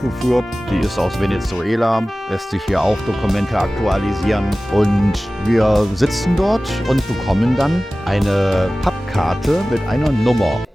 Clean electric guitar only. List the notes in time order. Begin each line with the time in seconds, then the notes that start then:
0.21 F4
0.68 E4
1.14 D4
2.68 F4
3.14 E4
3.60 D4
3.92 C4
4.23 C4
5.15 F4
5.61 E4
6.07 D4
6.37 C4
6.68 C4
7.61 G4
8.07 E4
8.53 D4
8.84 C4
9.14 C4
10.06 F4
10.52 E4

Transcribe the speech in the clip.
geführt. Die ist aus Venezuela, lässt sich hier auch Dokumente aktualisieren. Und wir sitzen dort und bekommen dann eine Pappkarte mit einer Nummer